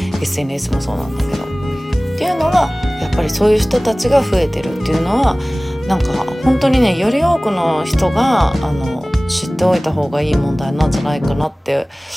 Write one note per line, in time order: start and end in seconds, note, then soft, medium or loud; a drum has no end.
0.00 0.10 F#2 medium
0.00 0.74 F#3 medium
0.00 0.73 C#4 medium
0.00 0.75 F4 medium
0.00 0.73 G#4 loud
0.00 closed hi-hat medium
0.11 0.36 F#2 medium
0.11 snare loud
0.11 clap medium
0.11 closed hi-hat medium
0.11 muted conga soft
0.11 high conga soft
0.30 closed hi-hat soft
0.30 muted conga soft
0.42 open hi-hat soft
0.42 low conga medium
0.60 0.71 A#1 medium
0.60 snare soft
0.60 closed hi-hat medium
0.72 1.19 B1 medium
0.72 1.07 D#3 loud
0.72 1.07 B3 loud
0.72 1.08 C#4 loud
0.72 1.08 G#4 loud
0.72 kick loud
0.72 closed hi-hat medium
0.72 muted conga soft
0.72 low conga medium
0.89 closed hi-hat soft
0.89 muted conga soft
1.02 1.95 G#4 medium
1.02 closed hi-hat medium
1.02 high conga medium
1.19 1.53 D#3 medium
1.19 1.54 B3 medium
1.19 1.54 C#4 medium
1.19 1.54 G#4 medium
1.19 kick medium
1.19 closed hi-hat medium
1.33 muted fingered electric bass stroke soft
1.33 snare loud
1.33 clap loud
1.33 closed hi-hat medium
1.50 1.73 F#1 medium
1.50 muted conga soft
1.50 high conga medium
1.62 2.54 D#3 medium
1.62 2.55 B3 medium
1.62 2.55 C#4 medium
1.62 2.55 G#4 medium
1.62 open hi-hat medium
1.62 low conga medium
1.79 closed hi-hat medium
1.93 2.16 F#2 medium
1.93 2.25 B4 loud
1.93 kick loud
1.93 closed hi-hat medium
1.93 high conga medium
2.09 muted conga soft
2.23 2.43 C#5 loud
2.23 clap medium
2.23 closed hi-hat medium
2.23 high conga medium
2.39 2.50 F#1 medium
2.39 2.53 A#4 medium
2.39 2.52 C#5 medium
2.39 2.54 D#5 medium
2.39 snare soft
2.39 closed hi-hat medium
2.39 high conga medium
2.52 2.76 A#1 medium
2.52 2.70 G#4 medium
2.52 2.70 B4 medium
2.52 3.41 F#5 loud
2.52 snare loud
2.52 clap medium
2.52 closed hi-hat loud
2.52 muted conga soft
2.52 high conga medium
2.70 2.82 F#4 medium
2.70 2.82 A#4 medium
2.70 muted conga soft
2.83 3.07 D#3 medium
2.83 3.07 B3 medium
2.83 3.07 C#4 medium
2.83 3.00 F4 medium
2.83 3.00 G#4 medium
2.83 3.07 G#4 medium
2.83 kick medium
2.83 open hi-hat soft
2.83 low conga medium
3.00 3.10 F#1 medium
3.00 3.29 D#4 medium
3.00 3.29 F#4 medium
3.00 snare soft
3.00 closed hi-hat medium
3.12 3.87 G#1 medium
3.12 3.48 F#3 medium
3.12 3.48 B3 medium
3.12 3.48 D#4 medium
3.12 3.49 G#4 loud
3.12 kick loud
3.12 closed hi-hat medium
3.12 muted conga soft
3.12 low conga medium
3.43 closed hi-hat medium
3.43 high conga medium
3.59 4.39 F#3 medium
3.59 4.39 B3 medium
3.59 4.39 D#4 medium
3.59 4.39 G#4 medium
3.59 kick loud
3.59 closed hi-hat medium
3.73 4.05 F#4 medium
3.73 snare loud
3.73 clap loud
3.73 closed hi-hat loud
3.90 muted conga soft
3.90 high conga medium
4.03 4.17 A#1 medium
4.03 4.36 G#4 medium
4.03 closed hi-hat medium
4.03 low conga medium
4.20 4.31 G#2 medium
4.20 closed hi-hat medium
4.33 4.56 G#1 medium
4.33 4.82 A#4 loud
4.33 kick medium
4.33 closed hi-hat medium
4.33 high conga medium
4.63 5.23 F#3 medium
4.63 5.23 B3 medium
4.63 5.24 D#4 medium
4.63 5.24 B4 medium
4.63 clap medium
4.63 closed hi-hat medium
4.63 high conga medium
4.80 5.14 B1 medium
4.80 5.24 G#4 loud
4.80 snare soft
4.80 closed hi-hat medium
4.80 high conga medium
4.92 snare loud
4.92 clap medium
4.92 closed hi-hat loud
4.92 muted conga soft
4.92 high conga soft
5.12 closed hi-hat soft
5.23 6.05 C#2 medium
5.23 5.83 D#3 medium
5.23 5.84 B3 medium
5.23 5.84 C#4 medium
5.23 5.84 F#4 medium
5.23 5.84 A#4 loud
5.23 kick loud
5.23 open hi-hat soft
5.23 low conga soft
5.40 closed hi-hat soft
5.53 closed hi-hat medium
5.53 muted conga soft
5.53 low conga medium
5.82 6.44 B4 loud
5.82 closed hi-hat medium
5.82 high conga medium
6.00 6.34 D#3 medium
6.00 6.34 B3 medium
6.00 6.35 C#4 medium
6.00 6.35 F#4 medium
6.00 kick loud
6.00 closed hi-hat medium
6.13 snare loud
6.13 clap loud
6.13 closed hi-hat medium
6.13 muted conga soft
6.30 closed hi-hat soft
6.30 muted conga soft
6.30 high conga medium
6.43 6.57 C#2 medium
6.43 7.35 D#3 medium
6.43 7.35 B3 medium
6.43 7.36 C#4 medium
6.43 7.36 F#4 medium
6.43 6.72 C#5 loud
6.43 closed hi-hat medium
6.43 low conga medium
6.60 6.71 C#3 medium
6.60 closed hi-hat medium
6.73 6.97 B2 medium
6.73 7.05 B4 loud
6.73 kick loud
6.73 closed hi-hat medium
6.73 muted conga soft
6.73 high conga medium
6.90 closed hi-hat soft
6.90 muted conga soft
7.03 7.33 D#5 loud
7.03 muted fingered electric bass stroke soft
7.03 clap medium
7.03 closed hi-hat medium
7.03 high conga medium
7.20 7.31 D#2 medium
7.20 closed hi-hat medium
7.20 high conga medium
7.35 7.90 G#4 loud
7.64 7.88 D#3 medium
7.64 7.88 B3 medium
7.64 7.88 C#4 medium
7.64 7.88 F#4 medium
7.93 8.17 D#2 loud
7.93 8.85 D#3 medium
7.93 8.01 F3 medium
7.93 8.85 A#3 medium
7.93 8.85 C#4 medium
7.93 8.86 F4 loud
7.93 8.58 C#5 loud
7.93 kick loud
7.93 closed hi-hat medium
7.93 muted conga soft
8.00 8.88 F#3 medium
8.11 muted conga soft
8.23 closed hi-hat medium
8.23 high conga medium
8.41 8.86 C#2 medium
8.41 kick medium
8.41 closed hi-hat medium
8.54 8.85 A#4 loud
8.54 snare loud
8.54 clap loud
8.71 closed hi-hat soft
8.71 muted conga soft
8.71 high conga medium
8.84 8.93 A#4 loud
8.84 closed hi-hat medium
8.84 low conga medium
9.01 9.58 A4 medium
9.01 closed hi-hat medium
9.14 9.37 F2 medium
9.14 kick loud
9.14 closed hi-hat loud
9.14 muted conga soft
9.14 high conga medium
9.42 10.13 D#3 medium
9.42 10.13 F3 medium
9.42 10.13 A3 medium
9.42 10.14 C4 medium
9.42 9.51 D#4 medium
9.42 closed hi-hat medium
9.42 high conga medium
9.50 10.17 F4 medium
9.60 9.71 A2 medium
9.60 snare soft
9.60 closed hi-hat medium
9.60 high conga medium
9.72 muted fingered electric bass stroke soft
9.72 snare loud
9.72 clap loud
9.72 muted conga soft
9.72 high conga medium
9.92 10.01 G2 medium
10.03 closed hi-hat medium
10.03 low conga medium
10.19 10.31 A1 medium
10.19 closed hi-hat medium
10.31 10.56 A#1 loud
10.31 10.68 C#3 loud
10.31 10.68 F3 loud
10.31 10.68 G#3 loud
10.31 10.69 A#3 loud
10.31 10.68 F4 loud
10.31 kick loud
10.31 closed hi-hat loud
10.50 muted conga soft
10.63 closed hi-hat medium
10.63 high conga medium
10.80 10.91 G#1 loud
10.80 11.14 C#3 medium
10.80 11.14 F3 medium
10.80 11.15 G#3 medium
10.80 11.15 A#3 medium
10.80 11.15 F4 loud
10.80 kick loud
10.80 closed hi-hat medium
10.94 snare loud
10.94 clap loud
11.11 muted conga soft
11.11 high conga medium
11.22 11.44 G#1 loud
11.22 11.44 C#3 loud
11.22 11.44 F3 medium
11.22 11.44 G#3 medium
11.22 11.44 A#3 medium
11.22 11.44 F4 loud
11.22 closed hi-hat medium
11.22 low conga medium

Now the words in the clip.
SNS もそうなんだけど。っていうのがやっぱりそういう人たちが増えてるっていうのはなんか本当にねより多くの人があの知っておいた方がいい問題なんじゃないかなって